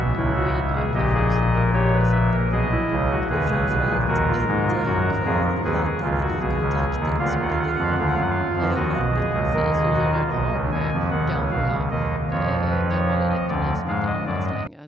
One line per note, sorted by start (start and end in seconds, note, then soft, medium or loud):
0.00 0.13 B1 medium
0.00 0.13 B2 medium
0.00 0.73 E5 medium
0.16 0.84 C#2 medium
0.16 0.84 C#3 medium
0.16 0.33 E4 medium
0.35 0.60 F#4 medium
0.76 0.92 G#4 medium
0.95 2.30 A#1 medium
0.95 2.30 A#2 medium
0.95 1.12 G4 medium
0.95 1.62 D#5 medium
1.14 1.39 G#4 medium
1.54 1.70 A#4 medium
1.73 1.90 G4 medium
1.73 1.98 C#5 medium
1.93 2.17 B4 medium
2.12 2.37 E5 medium
2.32 2.49 A#4 medium
2.52 2.76 B1 medium
2.52 2.76 B2 medium
2.52 2.69 G#4 medium
2.52 3.19 D#5 medium
2.71 2.95 E4 medium
2.91 3.15 C#2 medium
2.91 3.15 C#3 medium
3.11 3.27 F#4 medium
3.30 3.47 D#2 medium
3.30 3.47 D#3 medium
3.30 3.97 G#4 medium
3.30 3.97 B4 medium
3.49 3.66 C#2 medium
3.49 3.66 C#3 medium
3.69 3.86 B1 medium
3.69 3.86 B2 medium
3.89 4.05 A#1 medium
3.89 4.05 A#2 medium
4.08 4.32 D#2 medium
4.08 4.32 D#3 medium
4.08 4.25 F#4 medium
4.08 5.42 A#4 medium
4.28 4.44 F4 medium
4.47 4.71 G#2 medium
4.47 4.71 G#3 medium
4.47 4.64 D#4 medium
4.67 4.83 F4 medium
4.86 5.10 F#2 medium
4.86 5.10 F#3 medium
4.86 5.10 F#4 medium
5.25 5.49 F2 medium
5.25 5.49 F3 medium
5.25 5.42 G#4 medium
5.45 5.61 A#4 medium
5.64 5.88 D#2 medium
5.64 5.88 D#3 medium
5.64 5.82 G#4 medium
5.64 5.81 B4 medium
5.84 6.00 G#4 medium
6.02 6.27 C#2 medium
6.02 6.27 C#3 medium
6.02 6.19 F4 medium
6.22 6.38 F#4 medium
6.41 6.58 B1 medium
6.41 6.58 B2 medium
6.41 7.08 G#4 medium
6.61 6.85 C#2 medium
6.61 6.85 C#3 medium
7.00 7.16 D#2 medium
7.00 7.16 D#3 medium
7.19 7.36 D2 medium
7.19 7.36 D3 medium
7.19 8.54 F4 medium
7.19 7.27 F5 soft
7.27 7.35 F#5 soft
7.35 7.63 D#2 medium
7.35 7.63 D#3 medium
7.35 7.43 F5 medium
7.43 7.51 F#5 medium
7.51 7.59 F5 medium
7.59 7.67 F#5 medium
7.67 7.75 F5 medium
7.76 7.95 F2 medium
7.76 7.95 F3 medium
7.76 7.83 F#5 medium
7.83 7.91 F5 medium
7.91 7.99 F#5 medium
7.98 8.14 D2 medium
7.98 8.14 D3 medium
7.98 8.07 F5 medium
8.07 8.15 F#5 soft
8.15 8.41 F#2 medium
8.15 8.41 F#3 medium
8.15 8.23 F5 medium
8.22 8.30 F#5 medium
8.30 8.69 F5 medium
8.56 8.73 F2 medium
8.56 8.73 F3 medium
8.76 8.93 D#2 medium
8.76 8.93 D#3 medium
8.76 9.00 F#4 medium
8.76 10.11 D#5 medium
8.95 9.20 B1 medium
8.95 9.20 B2 medium
9.15 9.39 G#4 medium
9.34 9.51 C#2 medium
9.34 9.51 C#3 medium
9.54 10.22 D#2 medium
9.54 10.22 D#3 medium
9.54 9.71 A#4 soft
9.73 9.91 G#4 medium
9.93 10.10 F#4 medium
10.12 10.30 F4 medium
10.32 10.50 B1 soft
10.32 10.50 B2 soft
10.32 10.57 D#5 medium
10.52 10.70 C#2 medium
10.52 10.70 C#3 soft
10.72 10.89 D#2 medium
10.72 10.90 D#3 soft
10.72 10.97 G#5 medium
10.92 11.09 F2 soft
10.92 11.09 F3 medium
11.11 11.29 D#2 soft
11.11 11.29 D#3 medium
11.11 11.36 F#5 medium
11.31 11.49 C#2 soft
11.31 11.49 C#3 soft
11.51 11.69 B1 medium
11.51 11.69 B2 soft
11.51 11.76 F5 medium
11.71 11.89 C#2 soft
11.71 11.89 C#3 soft
11.91 12.16 D#2 medium
11.91 12.16 D#3 soft
11.91 12.16 D#5 medium
12.31 13.33 F2 soft
12.31 13.33 F3 medium
12.31 12.55 C#5 medium
12.70 12.87 B4 soft
12.90 13.14 C#5 medium
13.29 13.46 D#5 medium
13.49 13.73 D2 medium
13.49 13.73 D3 medium
13.49 13.73 D5 soft
13.88 14.12 G#2 medium
13.88 14.12 G#3 medium
13.88 14.05 F5 medium
14.07 14.24 D#5 soft
14.26 14.51 F#2 medium
14.26 14.51 F#3 medium
14.26 14.44 D5 medium
14.46 14.63 D#5 soft